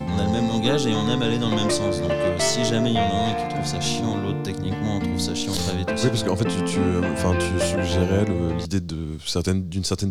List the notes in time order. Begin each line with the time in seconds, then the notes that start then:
Already playing: F2 F3 A3 A4
0.06 F2 C3 C4
0.35 C2 A3
0.65 D4 A4
0.93 D2 D3
1.22 C2 D4
1.51 F3 A3 F4 C5
1.68 D2 F4 D5
1.80 D4
1.96 D2
2.09 F4 D5
2.25 D3
2.38 A2 D4 G4 E5
2.67 D3 A3
2.83 C2
2.95 F2 A#4 F5
3.24 D2 D3 F3 A#3 D4 F4
3.54 D2 D4
3.84 A#3
3.98 G2
4.13 D4
4.28 D3
4.57 G1
4.71 D2 D3 D4
5.00 F2 A#3
5.57 F2, muted steel-string acoustic guitar stroke
5.88 A3 E4 C5
6.01 A2
6.16 F3
6.44 F3 C4 A4
6.73 C2 A3 C4 A4
7.03 C3 E4 A4 C5
7.17 F2
7.32 C4 F4 C5
7.60 F2 F4 D5
7.77 E4 C5
7.90 F2 A4
8.19 A3
8.34 A2
8.49 F3